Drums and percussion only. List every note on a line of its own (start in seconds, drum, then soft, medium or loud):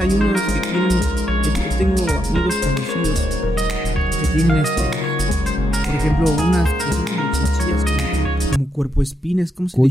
0.09 open hi-hat soft
0.09 shaker soft
0.37 shaker medium
0.49 open hi-hat medium
0.49 shaker medium
0.63 finger snap medium
0.63 open hi-hat soft
0.63 shaker soft
0.90 open hi-hat soft
0.90 shaker medium
1.02 kick loud
1.02 open hi-hat medium
1.02 shaker medium
1.17 open hi-hat soft
1.17 shaker soft
1.44 shaker medium
1.55 finger snap medium
1.55 open hi-hat medium
1.55 shaker medium
1.70 open hi-hat soft
1.70 shaker soft
1.82 kick loud
1.97 open hi-hat soft
1.97 shaker medium
2.09 kick loud
2.09 open hi-hat medium
2.09 shaker medium
2.24 open hi-hat soft
2.24 shaker soft
2.36 kick medium
2.51 open hi-hat soft
2.51 shaker medium
2.62 open hi-hat medium
2.62 shaker medium
2.77 finger snap medium
2.77 open hi-hat soft
2.77 shaker soft
3.04 open hi-hat soft
3.04 shaker medium
3.16 kick loud
3.16 open hi-hat medium
3.16 shaker medium
3.31 open hi-hat soft
3.31 shaker soft
3.58 shaker medium
3.70 finger snap medium
3.70 open hi-hat medium
3.70 shaker medium
3.85 open hi-hat soft
3.85 shaker soft
3.97 kick loud
4.12 open hi-hat soft
4.12 shaker medium
4.24 kick loud
4.24 open hi-hat medium
4.24 shaker medium
4.38 open hi-hat soft
4.38 shaker soft
4.66 shaker medium
4.77 open hi-hat medium
4.77 shaker medium
4.93 finger snap medium
4.93 open hi-hat soft
4.93 shaker soft
5.19 open hi-hat soft
5.19 shaker medium
5.31 kick loud
5.31 open hi-hat medium
5.31 shaker medium
5.46 open hi-hat soft
5.46 shaker soft
5.74 shaker medium
5.84 finger snap medium
5.84 open hi-hat medium
5.84 shaker medium
5.99 open hi-hat soft
5.99 shaker soft
6.11 kick medium
6.26 open hi-hat soft
6.26 shaker medium
6.38 kick loud
6.38 open hi-hat medium
6.38 shaker medium
6.53 open hi-hat soft
6.53 shaker soft
6.65 kick medium
6.80 shaker medium
6.92 open hi-hat medium
6.92 shaker medium
7.07 finger snap medium
7.07 open hi-hat soft
7.07 shaker soft
7.34 open hi-hat soft
7.34 shaker medium
7.45 kick loud
7.45 open hi-hat medium
7.45 shaker medium
7.60 open hi-hat soft
7.60 shaker soft
7.87 shaker medium
7.99 finger snap medium
7.99 open hi-hat medium
7.99 shaker medium
8.13 open hi-hat soft
8.13 shaker soft
8.25 kick loud
8.40 open hi-hat soft
8.40 shaker medium
8.52 kick loud
8.52 open hi-hat medium